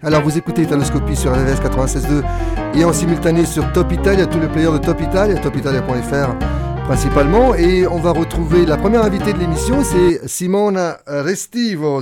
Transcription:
0.11 upright bass F2, trombone section F3 A3 C4, upright piano F4 A4 C5, cowbell, high conga, high timbale
0.29 high conga, low agogo
0.47 upright piano F3 F4 A#4, trombone A#3, high conga
0.64 trombone C#4, high conga, low timbale, low agogo
0.81 upright bass C2, upright piano D#3 D#4 D#5, trombone A#3, high conga, low conga, low agogo
0.99 trombone G#3, high conga
1.16 trombone F3, upright piano G3 G4 A#4, high conga
1.34 upright bass G1, high conga, low timbale, low agogo
1.51 upright piano D3 D4 D5, trombone G3, high conga, low agogo
1.68 upright piano D3 D4 D5, high conga
1.86 upright piano F3 F4 G4, high conga, low agogo
2.03 high conga, low timbale, low agogo
2.21 upright bass F1, upright piano F3 F4 F5, trombone F4, high conga
2.39 trombone E4, high conga, low agogo
2.56 upright bass A1, upright piano A3 A4 C5, trombone D#4, high conga, low agogo
2.74 upright bass A#1, trombone C#4, high conga, low timbale
2.91 upright piano D3 D4 D5, trombone G#3, high conga
3.08 trombone F3, high conga, low agogo
3.27 upright piano F3 F4 A#4, trombone F3, high conga
3.44 high conga, low timbale, low agogo
3.61 upright bass C2, upright piano D#3 D#4 D#5, high conga, low conga, low agogo
3.79 trombone C4, high conga
3.96 upright piano G3 G4 A#4, trombone C#4, high conga
4.13 upright bass G1, trombone D#4, high conga, low timbale, low agogo
4.31 upright piano D3 D4 D5, high conga, low agogo
4.48 upright piano D3 D4 D5, trombone F4, high conga
4.66 upright piano F3 F4 G4, trombone C#4, high conga, low agogo
4.83 trombone D4, high conga, low timbale, low agogo
5.01 upright bass F1, upright piano F3 F4 F5, high conga
5.19 high conga, low agogo
5.36 upright bass A1, upright piano A3 A4 C5, high conga, low agogo
5.54 upright bass A#1, high conga, low timbale
5.71 upright piano D3 D4 D5, trombone G3, high conga
5.89 trombone A#3, high conga, low agogo
6.06 upright piano F3 F4 A#4, high conga
6.24 trombone C4, high conga, low timbale, low agogo
6.41 upright bass C2, upright piano D#3 D#4 D#5, trombone D4, high conga, low conga, low agogo
6.58 trombone F4, high conga
6.76 upright piano G3 G4 A#4, trombone G4, high conga
6.93 upright bass G1, high conga, low timbale, low agogo
7.11 upright piano D3 D4 D5, high conga, low agogo
7.28 upright piano D3 D4 D5, high conga
7.46 upright piano F3 F4 G4, high conga, low agogo
7.63 high conga, low timbale, low agogo
7.80 upright bass F1, upright piano F3 F4 F5, high conga
7.98 high conga, low agogo
8.15 upright bass A1, upright piano A3 A4 C5, high conga, low agogo
8.32 upright bass A#1, high conga, low timbale
8.50 upright piano D3 D4 D5, trombone G3, high conga
8.67 trombone A#3, high conga, low agogo
8.85 upright piano F3 F4 A#4, high conga
9.02 trombone C4, high conga, low timbale, low agogo
9.19 upright bass C2, upright piano D#3 D#4 D#5, trombone D4, high conga, low conga, low agogo
9.37 trombone F4, high conga, low conga
9.55 upright piano G3 G4 A#4, trombone A#4, high conga
9.72 upright bass G1, high conga, low timbale, low agogo
9.90 upright piano D3 D4 D5, high conga, low agogo

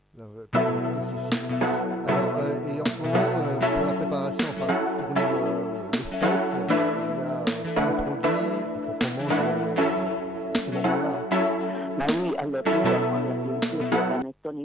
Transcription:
0.53 synth keys B2 B3 A4 E5, supersaw synth F#3 B3 E4 A4 E5
1.32 snare
1.49 synth keys B2 B3 A4 E5
1.61 supersaw synth F#3 B3 E4 A4 F#5
2.08 synth keys B2 B3 A4 E5, supersaw synth F#3 B3 E4 A4 E5
2.86 snare
3.04 synth keys B2 B3 A4 E5
3.13 synth keys B2 B3 A4, supersaw synth F#3 B3 E4 A4 F#5
3.17 synth keys E5
3.60 synth keys F#3 C#4 A4, supersaw synth F#3 C#4 E4 A4 E5
3.64 synth keys E5
4.39 snare
4.57 synth keys F#3 C#4 A4 E5
4.69 supersaw synth F#3 C#4 E4 A4 F#5
5.15 synth keys F#3 C#4 A4 E5, supersaw synth F#3 C#4 E4 A4 E5
5.93 snare
6.11 synth keys F#3 C#4 A4 E5
6.21 synth keys F#3 C#4 A4, supersaw synth F#3 C#4 E4 A4 F#5
6.25 synth keys E5
6.68 synth keys E3 D4 A4 E5, supersaw synth A3 D4 E4 B4 E5
7.47 snare
7.64 synth keys E3 D4 A4 E5
7.76 supersaw synth A3 D4 E4 B4 F#5
8.23 synth keys E3 D4 A4 E5, supersaw synth A3 D4 E4 B4 E5
9.01 snare
9.19 synth keys E3 D4 A4 E5
9.28 synth keys E3 D4 A4, supersaw synth A3 D4 E4 B4 F#5
9.32 synth keys E5
9.76 synth keys F#3 C#4 A4, supersaw synth F#3 C#4 E4 A4 E5
9.80 synth keys E5
10.55 snare
10.72 synth keys F#3 C#4 A4 E5
10.84 supersaw synth F#3 C#4 E4 A4 F#5
11.31 synth keys F#3 C#4 A4 E5, supersaw synth F#3 C#4 E4 A4 E5
12.09 snare
12.65 synth keys F#3 C#4 A4 E5, supersaw synth F#3 C#4 E4 A4 E5
12.84 synth keys B2 B3 A4, supersaw synth F#3 B3 E4 A4 E5
12.88 synth keys E5
13.62 snare
13.80 synth keys B2 B3 A4 E5
13.92 supersaw synth F#3 B3 E4 A4 F#5

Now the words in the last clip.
Les deux Siciles. Alors, euh, et en ce moment, euh, pour la préparation, enfin, pour les fêtes, il y a plein de produits qu'on mange à ces moments-là. Mais oui, alors nous avons bien sûr les panettoni.